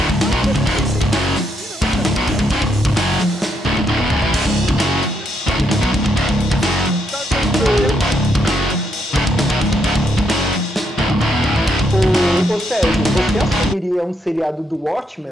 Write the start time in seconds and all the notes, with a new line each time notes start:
0.09 C#1 C#2 G#2, kick
0.21 C#1 C#2 G#2, snare, open hi-hat
0.31 B1 B2 F#3, kick
0.44 C#1 C#2 G#2, kick, open hi-hat
0.55 C#1 C#2 G#2, kick
0.66 C#1 C#2 G#2, kick, open hi-hat
0.78 C#1 C#2 G#2, kick
0.90 open hi-hat
1.01 C#1 C#2 G#2, kick
1.12 F#1 F#2 C#3 F#3, snare, open hi-hat
1.36 snare, open hi-hat
1.58 open hi-hat
1.82 D1 D2 A2, kick, open hi-hat
1.93 C#1 C#2 G#2, kick
2.05 C#1 C#2 G#2, snare, open hi-hat
2.16 B1 B2 F#3, kick
2.27 C#1 C#2 G#2, kick, open hi-hat
2.39 C#1 C#2 G#2, kick
2.50 C#1 C#2 G#2, kick, open hi-hat
2.62 C#1 C#2 G#2, kick
2.73 open hi-hat
2.85 C#1 C#2 G#2, kick
2.95 F#1 F#2 C#3 F#3, snare, open hi-hat
3.19 snare, open hi-hat
3.42 snare
3.65 D1 D2 A2, high tom
3.76 C#1 C#2 G#2, high tom
3.87 D1 D2 A2, mid tom
3.99 E1 E2 B2
4.10 C#1 C#2 G#2, floor tom
4.21 A1 A2 E3, floor tom
4.34 C#1 C#2 G#2, kick, crash
4.45 C#1 C#2 G#2, kick
4.57 crash
4.68 C#1 C#2 G#2, kick
4.78 F#1 F#2 C#3 F#3, snare, crash
5.03 crash
5.26 crash
5.47 D1 D2 A2, kick, crash
5.58 C#1 C#2 G#2, kick
5.69 C#1 C#2 G#2, snare, crash
5.81 B1 B2 F#3, kick
5.93 C#1 C#2 G#2, kick, crash
6.04 C#1 C#2 G#2, kick
6.16 C#1 C#2 G#2, kick, crash
6.28 C#1 C#2 G#2, kick
6.40 crash
6.51 C#1 C#2 G#2, kick
6.62 F#1 F#2 C#3 F#3, snare, crash
6.85 crash
7.09 crash
7.31 D1 D2 A2, kick, crash
7.43 C#1 C#2 G#2, kick, snare
7.53 C#1 C#2 G#2, snare, crash
7.65 B1 B2 F#3, kick
7.77 C#1 C#2 G#2, kick, crash
7.89 C#1 C#2 G#2, kick
8.01 C#1 C#2 G#2, kick, crash
8.11 C#1 C#2 G#2, kick
8.25 crash
8.35 C#1 C#2 G#2, kick
8.45 F#1 F#2 C#3 F#3, snare, crash
8.70 crash
8.93 crash
9.13 D1 D2 A2, kick, crash
9.25 C#1 C#2 G#2, kick
9.38 C#1 C#2 G#2, snare, crash
9.49 B1 B2 F#3, kick
9.60 C#1 C#2 G#2, kick, crash
9.72 C#1 C#2 G#2, kick
9.84 C#1 C#2 G#2, kick, crash
9.95 C#1 C#2 G#2, kick
10.07 crash
10.18 C#1 C#2 G#2, kick
10.28 F#1 F#2 C#3 F#3, snare, crash
10.53 crash
10.76 snare
10.98 D1 D2 A2, high tom
11.09 C#1 C#2 G#2, high tom
11.21 D1 D2 A2, mid tom
11.32 E1 E2 B2
11.44 C#1 C#2 G#2, floor tom
11.56 A1 A2 E3, floor tom
11.67 C#1 C#2 G#2, kick, crash
11.79 C#1 C#2 G#2, kick
11.90 crash
12.02 C#1 C#2 G#2, kick
12.13 F#1 F#2 C#3 F#3, snare, crash
12.37 crash
12.60 crash
12.83 D1 D2 A2, kick
12.94 C#1 C#2 G#2, kick
13.04 C#1 C#2 G#2, snare, crash
13.17 B1 B2 F#3, kick
13.29 C#1 C#2 G#2, kick, crash
13.40 C#1 C#2 G#2, kick
13.51 C#1 C#2 G#2, kick, crash
13.63 C#1 C#2 G#2, kick